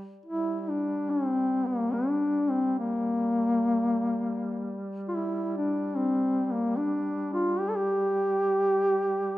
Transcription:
0.26 G3 E4
0.61 E4
0.69 D4
1.11 C4
1.67 A#3
1.94 D4
2.51 C4
2.79 A#3
5.08 F4
5.15 E4
5.58 D4
5.97 C4
6.46 C4
6.52 A#3
6.77 D4
7.34 F4
7.59 G4
7.69 A4
7.76 G4

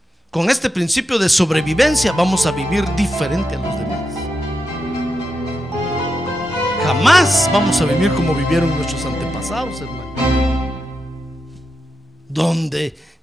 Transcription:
1.53 C2 C3 G4 E5 G5 C6
1.80 E4 A4 E5 G5 A5 C6
2.07 C2 B4 C5 E5 G5 B5 C6
2.33 G4 A4 E5 G5 A5 C6
2.59 C2 G3 G4 E5 G5 C6
2.85 E4 F4 E5 F5 G5 C6
3.11 C2 E4 C5 E5 G5 C6
3.37 D4 G4 D5 E5 G5 C6
3.63 D2 D3 E4 E5 F5 G5 B5
3.89 F4 F5 G5 B5
4.15 D2 G4 B4 F5 G5 B5
4.42 G4 F5 G5 B5
4.68 E1 E2 E5 G5 C6
4.94 E4 E5 G5 C6
5.19 E1 E2 C5 E5 G5 C6
5.46 G4 E5 G5 C6
5.72 F1 F2 G#4 C5 F5 G#5 C6
5.99 C4 B4 B5
6.25 G#1 G#2 C5 F5 C6
6.52 F4 B4 B5
6.79 G1 G2 A4 D5 F5 A5 B5
7.06 B3 G4 G5
7.33 B1 B2 E4 G4 E5
7.61 D4 F4 D5
7.88 C2 C3 C4 C5 E5 C6
8.18 C4
8.45 C3 G4
8.74 D3 E4
9.02 E3 G3
9.31 D3 C4
9.60 C3 G4
9.89 B2 E4
10.15 C2 C3 C4 C5 E5 G5 C6
10.19 E4 G4
10.24 E5

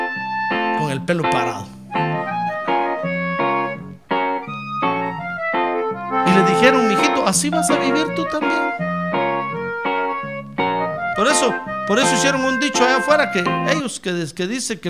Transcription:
Already playing: A5
0.16 C2
0.51 A2 C4 F4 A4
0.88 F2
1.24 C4 F4 A4
1.60 C2
1.91 C4 F4 G#5
1.96 D#2 A4 A5
2.13 C2 D#5
2.27 G5 G#5
2.31 A#1
2.49 D#5
2.67 C#4 F4 A#4 G#5
2.85 D#5
3.03 F2 C#5
3.39 C#2 C#4 F4 A#4
3.75 F#1
4.11 C#4 F#4 A#4
4.42 D6
4.47 C#2 D#6
4.82 A#1 C#4 F#4 A4 C#6
5.01 A#5
5.19 F1 F5
5.38 E5
5.53 C4 F4 A4 D#5
5.74 A4
5.91 C2 F4
6.10 C4 A4
6.26 A1 C4 F4 A4
6.63 A#1
6.98 C#4 F4 A#4
7.34 F2
7.53 F5
7.69 C#2 C#4 F4 A#4 C#5
7.89 A#4
8.06 A#1 C#5
8.26 D#5
8.41 C#4 F4 A#4 F5
8.79 F2 D#5
9.13 C#2 C#4 F4 A#4 C#5
9.51 F#1 A#4
9.85 C#4 F#4 A#4
9.90 A#4
10.07 C#5
10.23 C#2
10.58 A#1 C#4 F#4 A#4
10.80 D#5
10.94 F1 F5
11.15 D#5
11.30 C4 F4 A4
11.50 C5
11.66 C2 D#5
12.02 A1 C4 F4 A4 C5
12.38 F1 C5
12.74 C4 F4 A4 C5
13.09 C2 F5
13.46 A1 C4 F4 C5
13.64 D#5

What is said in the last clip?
con el pelo parado. Y le dijeron, mijito, así vas a vivir tú también. Por eso, por eso hicieron un dicho allá afuera que ellos que, que dice que